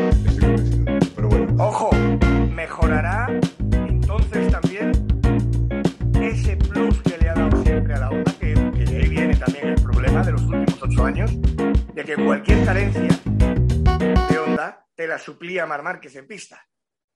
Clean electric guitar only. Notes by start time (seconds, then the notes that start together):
Already playing: A#4
0.00 F#3 B3 D#4
0.12 muted clean electric guitar stroke
0.27 muted clean electric guitar stroke
0.41 G#3 C#4 F4 A#4
0.58 muted clean electric guitar stroke
0.72 muted clean electric guitar stroke
0.87 G#3 C#4 F4 C#5
1.02 muted clean electric guitar stroke
1.31 G#3 C#4 F4 A#4
1.48 muted clean electric guitar stroke
1.91 G#3 C#4 F4 A#4
2.21 G#3 C#4 F4 A#4
2.82 F#3 B3 D#4 A#4
2.98 muted clean electric guitar stroke
3.12 muted clean electric guitar stroke
3.28 F#3 B3 D#4 A#4
3.42 muted clean electric guitar stroke
3.72 F#3 B3 D#4 B4
3.88 muted clean electric guitar stroke
4.03 muted clean electric guitar stroke
4.20 muted clean electric guitar stroke
4.34 F#3 B3 D#4 A#4
4.51 muted clean electric guitar stroke
4.64 muted clean electric guitar stroke
4.80 F#3 B3 D#4 A#4
4.93 muted clean electric guitar stroke
5.10 muted clean electric guitar stroke
5.24 G#3 C#4 F4 A#4
5.40 muted clean electric guitar stroke
5.54 muted clean electric guitar stroke
5.71 G#3 C#4 F4 C#5
5.85 muted clean electric guitar stroke
6.15 G#3 C#4 F4 A#4
6.31 muted clean electric guitar stroke
6.45 muted clean electric guitar stroke
6.61 muted clean electric guitar stroke
6.75 G#3 C#4 F4 A#4
6.91 muted clean electric guitar stroke
7.05 muted clean electric guitar stroke
7.22 muted clean electric guitar stroke
7.36 G#3 C#4 F4 A#4
7.65 F#3 B3 D#4 A#4
7.81 muted clean electric guitar stroke
7.95 muted clean electric guitar stroke
8.11 F#3 B3 D#4 A#4
8.25 muted clean electric guitar stroke
8.55 F#3 B3 D#4 B4
8.74 muted clean electric guitar stroke
8.87 muted clean electric guitar stroke
9.02 muted clean electric guitar stroke
9.16 F#3 B3 D#4 A#4
9.47 muted clean electric guitar stroke
9.62 F#3 B3 D#4 A#4
9.76 muted clean electric guitar stroke
9.92 muted clean electric guitar stroke
10.06 G#3 C#4 F4 A#4
10.23 muted clean electric guitar stroke
10.37 muted clean electric guitar stroke
10.52 G#3 C#4 F4 C#5
10.97 G#3 C#4 F4 A#4
11.13 muted clean electric guitar stroke
11.27 muted clean electric guitar stroke
11.43 muted clean electric guitar stroke
11.58 G#3 C#4 F4 A#4
11.74 muted clean electric guitar stroke
11.89 muted clean electric guitar stroke
12.04 muted clean electric guitar stroke
12.17 G#3 C#4 F4 A#4
12.34 muted clean electric guitar stroke
12.48 F#3 B3 D#4 A#4
12.65 muted clean electric guitar stroke
12.80 muted clean electric guitar stroke
12.95 F#3 B3 D#4 A#4
13.11 muted clean electric guitar stroke
13.41 F#3 B3 D#4 B4
13.56 muted clean electric guitar stroke
13.70 muted clean electric guitar stroke
13.86 muted clean electric guitar stroke
14.00 F#3 B3 D#4 A#4
14.16 muted clean electric guitar stroke
14.30 muted clean electric guitar stroke
14.46 F#3 B3 D#4 A#4